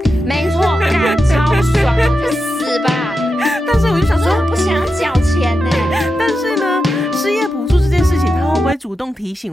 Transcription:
0.05 0.99 E2 medium
0.05 0.25 A3 medium
0.05 0.28 D4 medium
0.05 0.26 D4 medium
0.05 0.26 F#4 medium
0.05 kick medium
0.05 closed hi-hat medium
0.33 0.56 E4 medium
0.33 1.20 E5 loud
0.33 snare soft
0.33 closed hi-hat medium
0.61 1.08 G4 medium
0.61 closed hi-hat medium
0.90 1.70 A3 medium
0.90 1.70 D4 medium
0.90 1.70 F#4 medium
0.90 closed hi-hat medium
1.18 2.12 B1 medium
1.18 1.41 D4 medium
1.18 1.63 D5 loud
1.18 kick loud
1.18 closed hi-hat medium
1.46 1.93 E4 medium
1.46 closed hi-hat medium
1.61 1.75 E5 medium
1.75 2.06 E5 loud
1.75 snare loud
1.75 closed hi-hat medium
2.03 2.26 E4 medium
2.03 2.32 D5 medium
2.03 closed hi-hat medium
2.31 2.54 D4 medium
2.31 2.64 D5 loud
2.31 closed hi-hat medium
2.60 3.06 D4 medium
2.60 2.89 E5 loud
2.60 closed hi-hat medium
2.88 3.34 E5 loud
2.88 snare loud
2.88 closed hi-hat medium
3.17 3.40 B3 medium
3.17 snare soft
3.17 closed hi-hat medium
3.32 3.46 D5 medium
3.45 3.68 D4 medium
3.45 4.05 D5 medium
3.45 closed hi-hat medium
3.73 3.97 E3 medium
3.73 3.96 G4 medium
3.73 kick medium
3.73 closed hi-hat medium
4.02 4.95 E2 medium
4.02 4.25 D4 medium
4.02 4.32 E5 loud
4.02 kick medium
4.02 closed hi-hat medium
4.30 4.53 E4 medium
4.30 4.89 D5 loud
4.30 closed hi-hat soft
4.58 4.78 A3 medium
4.58 4.78 D4 medium
4.58 5.04 F#4 medium
4.58 4.78 F#4 medium
4.58 closed hi-hat medium
4.87 5.15 E5 medium
4.87 closed hi-hat soft
5.15 6.09 E2 medium
5.15 5.94 A3 medium
5.15 5.94 D4 medium
5.15 5.38 D4 medium
5.15 5.95 F#4 medium
5.15 5.62 D5 medium
5.15 kick medium
5.15 closed hi-hat medium
5.43 5.89 E4 medium
5.43 closed hi-hat medium
5.61 6.01 C5 medium
5.71 snare medium
5.71 closed hi-hat medium
5.99 6.23 E4 medium
5.99 6.31 C5 medium
5.99 snare soft
5.99 closed hi-hat medium
6.27 6.51 D4 medium
6.27 6.52 B4 medium
6.27 closed hi-hat medium
6.50 6.61 D5 medium
6.56 7.03 D4 medium
6.56 6.86 C5 medium
6.56 closed hi-hat medium
6.85 snare loud
6.85 closed hi-hat medium
6.89 7.68 D5 medium
7.13 7.36 C4 medium
7.13 closed hi-hat medium
7.41 7.65 D4 medium
7.41 closed hi-hat medium
7.70 7.99 C2 medium
7.70 7.93 G4 medium
7.70 kick medium
7.70 closed hi-hat medium
7.98 8.73 E2 medium
7.98 8.21 D4 medium
7.98 8.43 F#4 loud
7.98 kick medium
7.98 closed hi-hat medium
8.27 8.50 E4 medium
8.27 closed hi-hat soft
8.41 8.73 G4 loud
8.54 8.73 B3 medium
8.54 8.73 E4 medium
8.54 8.73 G4 medium
8.54 8.73 A4 medium
8.54 closed hi-hat medium

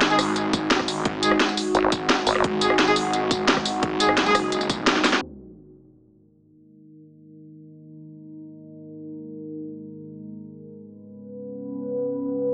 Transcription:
0.00 0.17 G#1 loud
0.00 5.18 G#3 medium
0.00 5.18 D#4 medium
0.00 5.19 F#4 medium
0.00 snare loud
0.00 closed hi-hat medium
0.10 0.17 G#3 medium
0.10 0.17 D#4 medium
0.10 0.17 G#4 loud
0.10 tambourine soft
0.19 1.04 G#1 loud
0.19 cross-stick medium
0.19 open hi-hat medium
0.19 tambourine medium
0.36 closed hi-hat medium
0.36 tambourine soft
0.53 kick loud
0.53 closed hi-hat medium
0.53 tambourine medium
0.71 snare loud
0.71 closed hi-hat medium
0.79 kick medium
0.79 cross-stick soft
0.88 open hi-hat medium
0.88 tambourine medium
1.05 1.39 G#1 loud
1.05 kick loud
1.05 closed hi-hat medium
1.23 1.34 G#3 medium
1.23 1.34 D#4 medium
1.23 1.34 G#4 medium
1.23 closed hi-hat medium
1.23 tambourine medium
1.31 cross-stick medium
1.40 snare loud
1.40 closed hi-hat medium
1.49 tambourine soft
1.57 open hi-hat medium
1.57 tambourine medium
1.75 1.91 G#1 loud
1.75 closed hi-hat medium
1.75 tambourine soft
1.92 2.25 G#1 loud
1.92 kick loud
1.92 closed hi-hat medium
1.92 tambourine medium
2.09 snare loud
2.09 closed hi-hat medium
2.27 2.43 G#1 loud
2.27 open hi-hat medium
2.27 tambourine medium
2.35 cross-stick medium
2.44 2.77 G#1 loud
2.44 kick loud
2.44 closed hi-hat medium
2.61 2.72 G#3 medium
2.61 2.72 D#4 medium
2.61 2.72 G#4 medium
2.61 closed hi-hat loud
2.61 tambourine medium
2.70 cross-stick medium
2.79 2.95 G#1 medium
2.79 snare loud
2.79 closed hi-hat medium
2.87 2.94 G#3 loud
2.87 2.94 D#4 medium
2.87 2.94 G#4 loud
2.87 tambourine soft
2.96 3.81 G#1 loud
2.96 open hi-hat medium
2.96 tambourine medium
3.13 closed hi-hat medium
3.13 tambourine soft
3.31 kick loud
3.31 closed hi-hat loud
3.31 tambourine medium
3.48 snare loud
3.48 closed hi-hat medium
3.57 kick medium
3.57 cross-stick soft
3.65 open hi-hat medium
3.65 tambourine medium
3.83 4.16 G#1 loud
3.83 kick loud
3.83 closed hi-hat medium
4.00 4.11 G#3 medium
4.00 4.11 D#4 medium
4.00 4.11 G#4 medium
4.00 closed hi-hat loud
4.00 tambourine medium
4.09 cross-stick medium
4.17 5.03 F#1 medium
4.17 snare loud
4.17 closed hi-hat medium
4.26 4.33 G#3 loud
4.26 4.33 D#4 medium
4.26 4.33 G#4 loud
4.26 tambourine soft
4.35 cross-stick medium
4.35 open hi-hat medium
4.35 tambourine medium
4.52 closed hi-hat medium
4.52 tambourine soft
4.61 tambourine soft
4.70 kick loud
4.70 closed hi-hat loud
4.70 tambourine medium
4.87 snare loud
4.87 closed hi-hat medium
4.96 snare soft
5.04 snare medium
5.04 open hi-hat medium
5.04 tambourine medium
5.13 snare medium
5.22 12.54 G#3 medium
5.22 10.72 D#4 medium
5.22 10.74 A#4 medium
5.22 sub drop medium
10.76 12.54 C#4 medium
10.76 12.54 B4 medium

